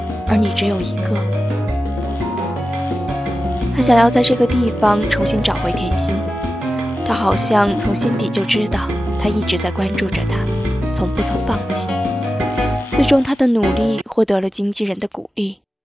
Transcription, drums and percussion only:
0.09 high bongo, high conga, short guiro, maracas
0.27 high conga, high timbale, short guiro, maracas
0.45 high bongo, high conga, high timbale, long guiro, claves, maracas
0.62 high bongo, high conga, high timbale
0.80 high bongo, low bongo, high conga, short guiro, maracas
0.97 high bongo, high timbale, short guiro, maracas
1.15 high bongo, high conga, high timbale, long guiro, claves, maracas
1.33 high bongo, high conga, high timbale, maracas
1.50 high bongo, high conga, high timbale, short guiro, maracas
1.68 high conga, short guiro, claves, maracas
1.85 high bongo, high conga, long guiro, maracas
1.98 low bongo
2.03 high conga, low timbale
2.20 low bongo, high conga, low timbale, short guiro, claves, maracas
2.33 low bongo
2.38 high conga, low timbale, short guiro, maracas
2.44 low bongo
2.56 high bongo, high conga, long guiro, maracas
2.73 high bongo, high conga, high timbale, claves, maracas
2.91 high bongo, high conga, short guiro, maracas
3.09 high conga, high timbale, short guiro, maracas
3.26 high bongo, high conga, low conga, high timbale, long guiro, claves, maracas
3.44 high bongo, high conga, low conga, maracas
3.61 high bongo, low bongo, high conga, high timbale, short guiro, maracas
3.79 high bongo, high timbale, short guiro, maracas
3.96 high bongo, high timbale, long guiro, claves, maracas
4.14 high bongo, high conga, maracas
4.32 high bongo, high conga, high timbale, short guiro, maracas
4.49 high conga, high timbale, short guiro, claves, maracas
4.67 high bongo, high conga, long guiro, maracas
4.84 high bongo, high conga, high timbale, maracas
5.02 high bongo, low bongo, high conga, high timbale, short guiro, claves, maracas
5.20 high bongo, high conga, short guiro, maracas
5.38 high bongo, high conga, long guiro, maracas
5.55 high bongo, high conga, high timbale, claves, maracas
5.73 high bongo, high conga, short guiro, maracas
5.91 high conga, high timbale, short guiro, maracas
6.08 high bongo, high conga, low conga, high timbale, long guiro, claves, maracas
6.26 high bongo, high conga, low conga, maracas
6.43 high bongo, low bongo, high conga, high timbale, short guiro, maracas
6.61 high bongo, high timbale, short guiro, maracas
6.79 high bongo, high conga, high timbale, long guiro, claves, maracas
6.96 high bongo, high conga, maracas
7.14 high bongo, high conga, high timbale, short guiro, maracas
7.31 high bongo, high conga, high timbale, short guiro, claves, maracas
7.43 high bongo
7.49 high conga, long guiro, maracas
7.66 high conga, high timbale, maracas
7.79 low bongo
7.84 high conga, high timbale, short guiro, claves, maracas
7.90 low bongo
8.01 high conga, low timbale, short guiro, maracas
8.14 low bongo
8.19 high bongo, high conga, long guiro, maracas
8.36 high bongo, high conga, high timbale, claves, maracas
8.54 high bongo, high conga, short guiro, maracas
8.71 high conga, high timbale, short guiro, maracas
8.89 high bongo, high conga, low conga, high timbale, long guiro, claves, maracas
9.06 high bongo, high conga, low conga, maracas
9.24 high bongo, low bongo, high conga, high timbale, low timbale, short guiro, maracas
9.41 high bongo, high conga, high timbale, short guiro, maracas
9.59 high bongo, high timbale, long guiro, claves, maracas
9.77 high bongo, high conga, maracas
9.94 high bongo, high conga, high timbale, short guiro, maracas
10.12 high conga, high timbale, short guiro, claves, maracas
10.29 high bongo, high conga, long guiro, maracas
10.47 high bongo, high conga, high timbale, maracas
10.64 high bongo, low bongo, high conga, high timbale, short guiro, claves, maracas
10.82 high bongo, high conga, short guiro, maracas
10.99 high bongo, high conga, long guiro, maracas
11.17 high bongo, high conga, high timbale, claves, maracas
11.34 high bongo, high conga, short guiro, maracas
11.52 high conga, high timbale, short guiro, maracas
11.70 high bongo, high conga, low conga, high timbale, long guiro, claves, maracas
11.87 high bongo, high conga, low conga, maracas
12.05 high bongo, low bongo, high conga, high timbale, short guiro, maracas
12.22 high bongo, high timbale, short guiro, maracas
12.40 low bongo, high conga, high timbale, long guiro, claves, maracas
12.58 low bongo, high conga, high timbale, long guiro, claves, maracas
12.93 low bongo, high conga, high timbale, long guiro, claves, maracas
13.63 low bongo, high conga, high timbale, long guiro, claves, maracas
13.81 high bongo, high conga, long guiro, maracas
13.98 high conga, high timbale, claves

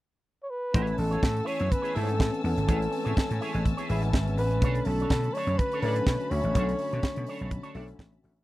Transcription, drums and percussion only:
0.74 kick, closed hi-hat
0.87 closed hi-hat
0.98 open hi-hat
1.12 closed hi-hat
1.23 kick, snare
1.36 closed hi-hat
1.47 open hi-hat
1.60 closed hi-hat
1.72 kick, closed hi-hat
1.85 closed hi-hat
1.96 open hi-hat
2.09 closed hi-hat
2.20 kick, snare
2.34 closed hi-hat
2.45 open hi-hat
2.57 closed hi-hat
2.69 kick, closed hi-hat
2.82 closed hi-hat
2.92 open hi-hat
3.07 closed hi-hat
3.17 kick, snare
3.30 closed hi-hat
3.42 open hi-hat
3.54 closed hi-hat
3.66 kick, closed hi-hat
3.78 closed hi-hat
3.90 open hi-hat
4.03 closed hi-hat
4.13 kick, snare
4.27 closed hi-hat
4.38 open hi-hat
4.51 closed hi-hat
4.62 kick, closed hi-hat
4.75 closed hi-hat
4.85 open hi-hat
5.00 closed hi-hat
5.10 kick, snare
5.23 closed hi-hat
5.35 open hi-hat
5.47 closed hi-hat
5.59 kick, closed hi-hat
5.72 closed hi-hat
5.82 open hi-hat
5.96 closed hi-hat
6.07 kick, snare
6.20 closed hi-hat
6.31 open hi-hat
6.43 closed hi-hat
6.55 kick, closed hi-hat
6.69 closed hi-hat
6.79 open hi-hat
6.93 closed hi-hat
7.03 kick, snare
7.16 closed hi-hat
7.26 open hi-hat
7.39 closed hi-hat
7.51 kick, closed hi-hat
7.63 closed hi-hat
7.75 open hi-hat
7.88 closed hi-hat
7.99 kick, snare
8.13 closed hi-hat
8.24 open hi-hat

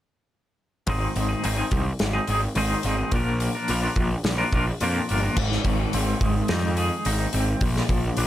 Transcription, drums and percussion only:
0.87 kick, open hi-hat
1.16 open hi-hat
1.44 open hi-hat
1.71 kick, open hi-hat
1.99 snare, open hi-hat
2.27 open hi-hat
2.55 open hi-hat
2.83 open hi-hat
3.12 kick, open hi-hat
3.40 open hi-hat
3.68 open hi-hat
3.96 kick, open hi-hat
4.24 snare, open hi-hat
4.53 kick, open hi-hat
4.80 open hi-hat
5.09 open hi-hat
5.36 kick, crash
5.52 snare
5.64 kick, open hi-hat
5.93 open hi-hat
6.21 kick, open hi-hat
6.48 snare, open hi-hat
6.77 open hi-hat
7.05 open hi-hat
7.33 open hi-hat
7.61 kick, open hi-hat
7.76 snare
7.89 kick, open hi-hat
8.17 open hi-hat

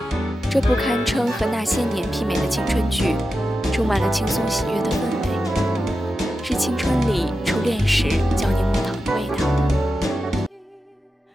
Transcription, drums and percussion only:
0.11 kick, ride
0.43 kick, hi-hat pedal, ride
0.63 kick, ride
1.07 kick, hi-hat pedal, ride
1.27 ride
1.39 kick, ride
1.71 kick, snare, hi-hat pedal, ride
1.91 ride
2.03 kick, ride
2.35 kick, snare, hi-hat pedal, ride
2.55 ride
2.67 kick, ride
2.99 kick, snare, hi-hat pedal, ride
3.19 ride
3.31 kick, ride
3.64 kick, snare, hi-hat pedal, ride
3.95 kick, ride
4.27 kick, snare, hi-hat pedal, ride
4.47 ride
4.59 kick, ride
4.91 kick, snare, hi-hat pedal, ride
5.11 ride
5.23 kick, ride
5.44 snare
5.55 kick, snare, hi-hat pedal, ride
5.75 ride
5.87 kick, ride
6.19 kick, snare, hi-hat pedal, ride
6.39 ride
6.52 kick, ride
6.83 kick, snare, hi-hat pedal, ride
7.02 ride
7.15 kick
7.47 kick, snare, hi-hat pedal, ride
7.67 ride
7.79 kick, ride
8.10 kick, snare, hi-hat pedal, ride
8.31 ride
8.42 kick, ride
8.74 kick, snare, hi-hat pedal, ride
8.93 ride
9.06 kick, ride
9.38 kick, snare, hi-hat pedal, ride
9.57 ride
9.69 kick, ride
10.01 kick, snare, hi-hat pedal, ride
10.33 kick, ride

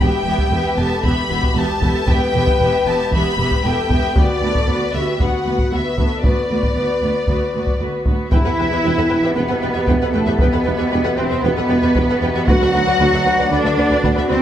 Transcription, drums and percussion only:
0.38 taiko
1.04 taiko
1.43 taiko
1.82 taiko
2.08 taiko
2.47 taiko
3.12 taiko
3.51 taiko
3.90 taiko
4.16 taiko
4.55 taiko
5.20 taiko
5.59 taiko
5.98 taiko
6.24 taiko
6.63 taiko
7.27 taiko
7.67 taiko
8.06 taiko
8.32 taiko
9.87 taiko
10.39 taiko
11.95 taiko
12.48 taiko
14.04 taiko

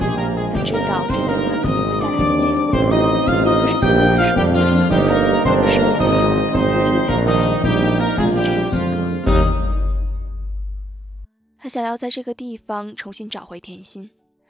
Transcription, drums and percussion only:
0.01 concert bass drum, snare
0.55 concert bass drum, snare, crash
1.10 concert bass drum, snare
1.28 snare
1.46 snare
1.64 concert bass drum, snare
2.19 concert bass drum, snare
2.55 snare
2.73 concert bass drum, snare, crash
3.27 concert bass drum, snare
3.46 snare
3.64 snare
3.82 concert bass drum, snare
4.36 concert bass drum, snare
4.73 snare
4.91 concert bass drum, snare, crash
5.45 concert bass drum, snare
5.64 snare
5.82 snare
6.00 concert bass drum, snare
6.54 concert bass drum, snare
6.91 snare
7.09 concert bass drum, snare, crash
7.64 concert bass drum, snare
7.82 snare
8.00 snare
8.17 concert bass drum, snare
8.72 concert bass drum, snare
9.26 concert bass drum, snare, crash

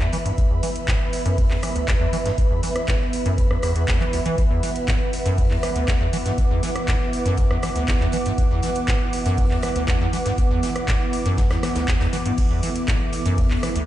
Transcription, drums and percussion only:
0.00 clap, closed hi-hat
0.13 closed hi-hat, open hi-hat
0.26 closed hi-hat
0.38 kick, closed hi-hat
0.63 snare, closed hi-hat, open hi-hat
0.76 closed hi-hat
0.88 kick, snare, clap, closed hi-hat
1.13 snare, closed hi-hat, open hi-hat
1.26 closed hi-hat
1.38 kick, closed hi-hat, open hi-hat
1.51 clap
1.63 cross-stick, closed hi-hat, open hi-hat
1.76 closed hi-hat
1.88 kick, snare, clap, closed hi-hat
2.13 closed hi-hat, open hi-hat
2.26 snare, closed hi-hat
2.38 kick, closed hi-hat
2.63 snare, closed hi-hat, open hi-hat
2.76 cross-stick, closed hi-hat
2.88 kick, snare, clap, closed hi-hat
3.01 snare
3.13 closed hi-hat, open hi-hat
3.26 closed hi-hat
3.38 kick, closed hi-hat
3.51 cross-stick
3.62 cross-stick, closed hi-hat, open hi-hat
3.76 closed hi-hat
3.88 kick, snare, clap, closed hi-hat
4.00 clap, closed hi-hat
4.13 closed hi-hat, open hi-hat
4.26 closed hi-hat
4.38 kick, closed hi-hat
4.63 snare, closed hi-hat, open hi-hat
4.76 closed hi-hat
4.88 kick, snare, clap, closed hi-hat
5.13 snare, closed hi-hat, open hi-hat
5.26 closed hi-hat
5.38 kick, closed hi-hat, open hi-hat
5.51 clap
5.63 cross-stick, closed hi-hat, open hi-hat
5.76 closed hi-hat
5.88 kick, snare, clap, closed hi-hat
6.13 closed hi-hat, open hi-hat
6.26 snare, closed hi-hat
6.38 kick, closed hi-hat
6.63 snare, closed hi-hat, open hi-hat
6.76 cross-stick, closed hi-hat
6.88 kick, snare, clap, closed hi-hat
7.01 snare
7.13 closed hi-hat, open hi-hat
7.26 closed hi-hat
7.37 kick, closed hi-hat
7.51 cross-stick
7.62 cross-stick, closed hi-hat, open hi-hat
7.76 closed hi-hat
7.88 kick, snare, clap, closed hi-hat
8.01 clap, closed hi-hat
8.12 closed hi-hat, open hi-hat
8.26 closed hi-hat
8.38 kick, closed hi-hat
8.63 snare, closed hi-hat, open hi-hat
8.75 closed hi-hat
8.88 kick, snare, clap, closed hi-hat
9.13 snare, closed hi-hat, open hi-hat
9.26 closed hi-hat
9.37 kick, closed hi-hat, open hi-hat
9.51 clap
9.62 cross-stick, closed hi-hat, open hi-hat
9.76 closed hi-hat
9.87 kick, snare, clap, closed hi-hat
10.13 closed hi-hat, open hi-hat
10.25 snare, closed hi-hat
10.38 kick, closed hi-hat
10.63 snare, closed hi-hat, open hi-hat
10.76 cross-stick, closed hi-hat
10.88 kick, snare, clap, closed hi-hat
11.00 snare
11.13 closed hi-hat, open hi-hat
11.26 closed hi-hat
11.37 kick, snare, closed hi-hat
11.50 cross-stick, snare, closed hi-hat
11.63 cross-stick, snare, closed hi-hat, open hi-hat
11.75 snare, closed hi-hat
11.88 kick, snare, clap, closed hi-hat
12.00 snare, clap, closed hi-hat
12.13 closed hi-hat, open hi-hat
12.26 closed hi-hat
12.38 kick, closed hi-hat, crash
12.63 snare, closed hi-hat, open hi-hat
12.75 closed hi-hat
12.88 kick, snare, clap, closed hi-hat
13.13 snare, closed hi-hat, open hi-hat
13.26 closed hi-hat
13.38 kick, closed hi-hat, open hi-hat
13.51 clap
13.63 cross-stick, closed hi-hat, open hi-hat
13.76 closed hi-hat

